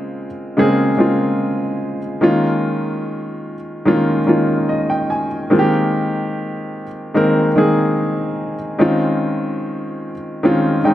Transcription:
0.00 0.25 C#3 medium
0.00 0.25 G#3 medium
0.00 0.26 A#3 medium
0.00 0.26 C4 medium
0.00 0.26 F4 medium
0.57 0.90 C#3 medium
0.57 0.91 G#3 medium
0.57 0.91 A#3 medium
0.57 0.91 C4 medium
0.57 0.92 G#4 loud
0.98 1.97 C#3 medium
0.98 1.98 G#3 medium
0.98 1.98 A#3 medium
0.98 1.98 C4 medium
0.98 1.99 F4 medium
2.21 3.54 D#3 medium
2.21 3.54 G#3 medium
2.21 3.54 A#3 medium
2.21 3.55 C#4 medium
2.21 3.55 F4 loud
3.85 4.19 D#3 medium
3.85 4.19 G#3 medium
3.85 4.20 A#3 medium
3.85 4.20 C#4 medium
3.85 4.20 F4 loud
4.27 5.26 D#3 medium
4.27 5.26 G#3 medium
4.27 5.27 A#3 medium
4.27 5.27 C#4 medium
4.27 5.27 F4 medium
4.69 4.88 D#5 medium
4.90 5.09 G5 medium
5.10 5.48 G#5 medium
5.50 6.83 D#3 medium
5.50 6.83 G#3 medium
5.50 6.83 A#3 medium
5.50 6.83 C4 medium
5.50 5.58 F4 medium
5.59 6.87 G4 loud
7.14 7.48 D#3 medium
7.14 7.48 G#3 medium
7.14 7.48 A#3 medium
7.14 7.49 C4 medium
7.14 7.49 A#4 loud
7.55 8.55 D#3 medium
7.55 8.55 G#3 medium
7.55 8.56 A#3 medium
7.55 8.56 C4 medium
7.55 8.56 G#4 medium
8.79 10.11 D#3 medium
8.79 10.11 G#3 medium
8.79 10.12 C4 medium
8.79 10.12 C#4 medium
8.79 10.13 F4 loud
10.43 10.77 D#3 medium
10.43 10.77 G#3 medium
10.43 10.77 C4 medium
10.43 10.78 C#4 medium
10.43 10.78 F4 loud
10.84 10.94 D#3 medium
10.84 10.94 G#3 medium
10.84 10.94 C4 medium
10.84 10.94 C#4 medium
10.84 10.94 D#4 medium
10.84 10.94 G5 medium

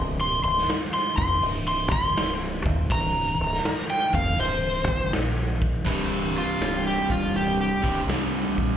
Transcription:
0.00 0.41 C1 loud
0.21 0.43 C6 loud
0.43 0.66 C1 medium
0.43 0.68 C6 loud
0.58 snare soft
0.68 muted fingered electric bass stroke soft
0.68 snare loud
0.68 open hi-hat medium
0.94 1.17 C6 loud
1.18 1.41 F1 loud
1.18 1.42 C6 loud
1.18 kick medium
1.42 1.88 C1 medium
1.42 open hi-hat medium
1.68 1.91 C6 medium
1.91 2.14 F#1 medium
1.91 2.32 C6 loud
1.91 kick medium
2.16 2.62 C1 medium
2.16 snare loud
2.16 open hi-hat medium
2.65 2.88 D#1 loud
2.65 kick medium
2.90 3.36 C1 loud
2.90 3.86 A#5 loud
2.90 kick loud
2.90 open hi-hat medium
3.40 3.62 C1 medium
3.53 snare soft
3.64 muted fingered electric bass stroke soft
3.64 snare loud
3.64 open hi-hat medium
3.90 4.13 G5 loud
4.14 4.36 F1 medium
4.14 4.38 F5 medium
4.14 kick medium
4.38 4.84 C1 medium
4.38 5.11 C5 loud
4.38 open hi-hat medium
4.88 5.10 F#1 loud
4.88 kick loud
5.12 5.82 A#1 loud
5.12 snare loud
5.12 open hi-hat medium
5.62 kick medium
5.85 6.42 C1 medium
5.85 7.80 C2 medium
5.85 7.81 G2 medium
5.85 7.81 C3 loud
5.85 kick loud
5.85 crash loud
6.38 6.84 F4 medium
6.60 6.98 C1 medium
6.60 snare loud
6.60 open hi-hat medium
6.87 7.09 G4 medium
7.10 7.28 C1 medium
7.10 7.34 F4 medium
7.10 kick medium
7.34 7.71 C1 medium
7.34 7.59 G4 medium
7.34 open hi-hat medium
7.61 8.00 G4 medium
7.82 8.02 C1 medium
7.82 8.06 C2 medium
7.82 8.07 G2 medium
7.82 8.06 C3 medium
7.82 kick medium
8.07 8.45 C2 medium
8.07 8.77 C2 medium
8.07 8.77 G2 medium
8.07 8.77 C3 medium
8.07 snare loud
8.07 open hi-hat medium
8.57 8.77 A#1 medium
8.57 kick medium

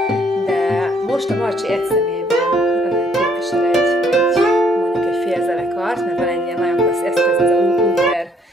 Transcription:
0.00 1.06 G5 loud
0.09 0.66 A2 medium
0.09 0.47 G4 medium
0.48 1.07 G4 medium
0.69 1.26 A2 medium
1.09 1.68 G4 medium
1.29 1.86 A2 medium
1.29 1.89 E4 medium
1.69 1.89 G4 medium
1.90 2.47 D2 medium
1.90 2.91 A4 medium
2.30 3.16 C5 loud
2.52 3.09 D2 medium
2.52 3.52 F4 medium
2.91 6.41 A4 medium
3.14 3.70 D2 medium
3.14 3.73 D5 medium
3.52 4.13 F4 medium
3.74 4.30 D2 medium
3.74 4.38 C4 medium
3.74 4.05 D5 medium
4.03 4.13 B4 medium
4.13 4.35 F4 medium
4.13 4.35 C5 medium
4.35 4.91 D2 medium
4.35 4.95 F4 medium
4.35 6.14 A4 medium
4.95 5.52 D2 medium
4.95 5.35 F4 medium
5.36 5.96 F4 medium
5.58 6.13 D2 medium
5.96 6.57 F4 medium
6.18 6.74 D2 medium
6.18 6.81 C4 medium
6.57 7.39 F4 medium
6.78 7.34 D2 medium
6.78 7.78 A4 medium
7.17 7.97 C5 medium
7.39 7.95 D2 medium
7.39 8.14 F4 medium
7.78 8.14 A4 medium
7.97 8.14 D2 medium
7.97 8.14 D5 medium

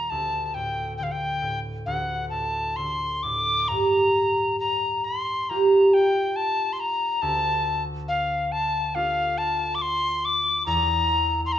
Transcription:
0.00 0.15 D#2 medium
0.00 0.15 D#3 soft
0.00 0.61 A#3 soft
0.00 0.11 A#5 medium
0.10 1.86 D2 soft
0.10 0.46 A5 medium
0.46 0.56 A5 soft
0.54 1.02 A2 soft
0.54 0.97 G5 medium
0.97 1.46 D3 soft
0.97 1.05 G5 medium
1.03 1.13 F5 medium
1.12 1.60 G5 medium
1.42 1.90 A2 soft
1.86 3.74 D2 soft
1.86 2.28 F#5 medium
2.30 2.82 A2 soft
2.30 2.78 A5 medium
2.76 3.29 D3 soft
2.76 3.24 C6 medium
3.23 3.74 A2 soft
3.23 3.70 D6 medium
3.68 7.28 G2 soft
3.68 4.59 A#5 medium
4.60 5.06 A#5 medium
5.05 5.51 C6 medium
5.49 8.71 A#3 soft
5.49 8.03 F4 soft
5.49 7.86 G4 soft
5.49 5.95 A#5 medium
5.94 6.38 G5 medium
6.36 6.74 A5 medium
6.73 6.81 C6 medium
6.80 7.23 A#5 medium
7.22 10.72 D2 medium
7.22 7.83 A5 medium
8.08 8.53 F5 medium
8.52 8.96 A5 medium
8.95 11.58 A3 soft
8.95 11.58 D4 soft
8.95 10.73 F4 soft
8.95 9.39 F5 medium
9.38 9.76 A5 medium
9.75 9.83 D6 medium
9.82 10.27 C6 medium
10.25 10.66 D6 medium
10.66 11.58 E2 medium
10.66 11.41 A#5 medium
11.46 11.54 C6 medium
11.52 11.58 A#5 medium

